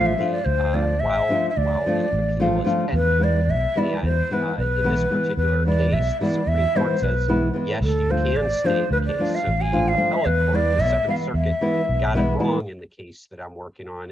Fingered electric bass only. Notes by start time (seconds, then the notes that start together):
Already playing: A1
0.46 D2
1.02 A1
1.57 D2
2.13 A1
2.93 E2
3.48 B1
4.03 E2
4.58 B1
5.37 E2
5.92 B1
6.47 E2
7.02 B1
7.81 D2
8.35 A1
8.91 D2
9.47 A1
10.26 E2
10.79 B1
11.34 E2
11.89 B1